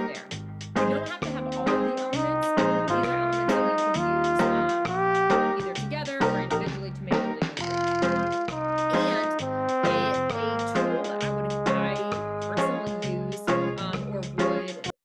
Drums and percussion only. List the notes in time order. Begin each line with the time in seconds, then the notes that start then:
0.15 closed hi-hat
0.31 closed hi-hat
0.61 closed hi-hat
0.76 closed hi-hat, cowbell
1.06 closed hi-hat
1.22 kick, cross-stick, closed hi-hat
1.52 closed hi-hat
1.67 cross-stick, closed hi-hat, cowbell
1.97 closed hi-hat
2.13 closed hi-hat
2.43 closed hi-hat
2.58 closed hi-hat, cowbell
2.88 closed hi-hat
3.03 kick, cross-stick, closed hi-hat
3.32 closed hi-hat
3.49 closed hi-hat, cowbell
3.78 closed hi-hat
3.94 closed hi-hat
4.24 closed hi-hat
4.39 closed hi-hat, cowbell
4.69 closed hi-hat
4.85 kick, cross-stick, closed hi-hat
5.15 closed hi-hat
5.30 closed hi-hat, cowbell
5.60 kick, closed hi-hat
5.75 closed hi-hat
6.05 closed hi-hat
6.21 closed hi-hat, cowbell
6.50 closed hi-hat
6.66 kick, snare
7.12 snare, cowbell
7.42 snare
7.57 closed hi-hat, vibraslap
7.87 closed hi-hat
8.02 closed hi-hat, cowbell
8.32 closed hi-hat
8.48 kick, cross-stick, closed hi-hat
8.78 closed hi-hat
8.93 open hi-hat, cowbell
9.23 closed hi-hat
9.39 closed hi-hat
9.69 closed hi-hat
9.85 closed hi-hat, cowbell
10.14 closed hi-hat
10.29 kick, cross-stick, closed hi-hat
10.59 closed hi-hat
10.75 closed hi-hat, cowbell
11.04 closed hi-hat
11.21 closed hi-hat
11.50 closed hi-hat
11.66 closed hi-hat, cowbell
11.96 closed hi-hat
12.12 kick, cross-stick, closed hi-hat
12.41 closed hi-hat
12.57 closed hi-hat, cowbell
12.87 kick, closed hi-hat
13.02 closed hi-hat
13.32 closed hi-hat
13.48 closed hi-hat, cowbell
13.78 closed hi-hat
13.93 kick, cross-stick, closed hi-hat
14.23 closed hi-hat
14.39 closed hi-hat, cowbell
14.68 closed hi-hat
14.84 closed hi-hat